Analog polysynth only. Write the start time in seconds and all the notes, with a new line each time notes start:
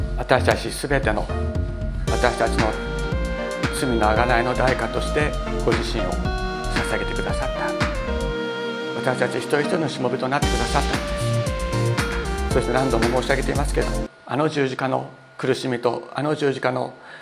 Already playing: A3 F4 D#5
1.29 A3 F4 D#5
2.07 A#3 G4 D5
3.38 A#3 G4 D5
4.16 A3 F4 D#5
5.46 A3 F4 A4
5.98 F#3 D#5 F5
7.55 F#3 D#4 F4
8.07 A#3 D#4 C5
9.64 A#3 D#4 D#5
10.42 G3 D4 F4 A#4
11.72 G3 D4 F4 A#4
12.51 A3 D#4 F4 C5
13.81 A3 D#4 F4 C5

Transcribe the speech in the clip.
私たち全ての私たちの罪の贖いの代価としてご自身を捧げてくださった。私たち一人一人のしもべとなってくださったのです。そして何度も申し上げていますけれどもあの十字架の苦しみとあの十字架の